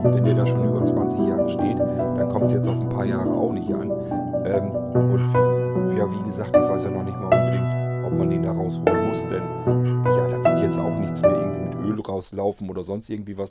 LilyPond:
<<
  \new Staff \with { instrumentName = "Upright piano" } { \time 3/4 \key g \lydian \tempo 4 = 76 d''16 e'8 a16 e'16 fis'16 e'16 d''16 g''16 d''16 e''16 d''16 | d''16 e'8 a16 e'16 fis'16 e'16 d''16 g''16 d''16 e''16 d''16 | r8 b'4. d''4 | e''2 <a' e'' e''' a'''>4 |
r8 b'8 e''4 d''4 | }
  \new Staff \with { instrumentName = "Upright piano" } { \time 3/4 \key g \lydian b,8 b8 d'8 g8 d'8 b8 | b,8 b8 d'8 g8 d'8 b8 | b,4 fis4 <d' fis'>4 | b,4 e4 e'4 |
b,4 e4 <d' g'>4 | }
>>